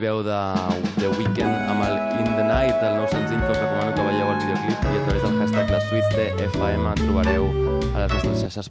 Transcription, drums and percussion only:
0.55 snare
0.69 snare
0.83 snare
0.97 snare
1.11 snare
1.25 mid tom
1.40 kick, ride
1.83 kick, hi-hat pedal, ride
2.11 ride
2.26 kick, ride
2.54 kick
2.69 kick, hi-hat pedal, ride
3.11 kick, snare, ride
3.39 kick
3.54 kick, hi-hat pedal, ride
3.81 ride
3.96 kick, ride
4.39 hi-hat pedal
4.54 snare
4.68 snare
4.82 kick, crash
5.10 kick, ride
5.25 hi-hat pedal
5.53 ride
5.68 kick, ride
6.11 kick, hi-hat pedal, ride
6.38 ride
6.53 kick, ride
6.96 kick, hi-hat pedal, ride
7.23 ride
7.39 kick
7.81 kick, hi-hat pedal, ride
8.09 ride
8.24 kick, ride

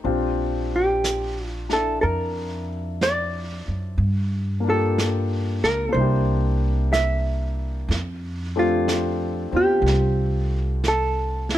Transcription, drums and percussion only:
0.05 brush sweep
1.04 brush sweep, snare, hi-hat pedal
1.70 snare
2.03 brush sweep
3.01 brush sweep, snare, hi-hat pedal
4.00 brush sweep
4.98 brush sweep, snare, hi-hat pedal
5.63 snare
5.97 brush sweep
6.93 brush sweep, snare, hi-hat pedal
7.91 brush sweep, snare
8.88 brush sweep, snare, hi-hat pedal
9.86 brush sweep, snare
10.84 brush sweep, snare, hi-hat pedal
11.49 snare

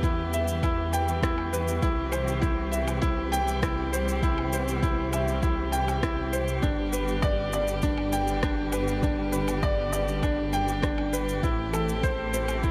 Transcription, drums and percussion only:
0.03 kick, shaker
0.33 shaker
0.48 shaker
0.63 kick, low woodblock, shaker
0.93 shaker
1.08 shaker
1.23 kick, cross-stick, shaker
1.38 low woodblock
1.53 shaker
1.68 shaker
1.82 kick, shaker
2.12 low woodblock, shaker
2.28 shaker
2.43 kick, shaker
2.73 shaker
2.88 low woodblock, shaker
3.03 kick, shaker
3.33 shaker
3.48 shaker
3.63 kick, cross-stick, low woodblock, shaker
3.93 shaker
4.08 shaker
4.23 kick, shaker
4.38 low woodblock
4.53 shaker
4.68 shaker
4.83 kick, shaker
5.13 low woodblock, shaker
5.28 shaker
5.43 kick, shaker
5.73 shaker
5.88 low woodblock, shaker
6.03 kick, cross-stick, shaker
6.33 shaker
6.48 shaker
6.63 kick, shaker
6.93 shaker
7.08 shaker
7.23 kick, low woodblock, shaker
7.53 shaker
7.68 shaker
7.82 kick, shaker
7.98 low woodblock
8.13 shaker
8.28 shaker
8.43 kick, cross-stick, shaker
8.72 low woodblock, shaker
8.88 shaker
9.03 kick, shaker
9.33 shaker
9.48 low woodblock, shaker
9.63 kick, shaker
9.93 shaker
10.08 shaker
10.23 kick, low woodblock, shaker
10.53 shaker
10.68 shaker
10.83 kick, cross-stick, shaker
10.98 low woodblock
11.13 shaker
11.29 shaker
11.43 kick, shaker
11.74 low woodblock, shaker
11.89 shaker
12.03 kick, shaker
12.34 shaker
12.48 low woodblock, shaker
12.63 kick, shaker

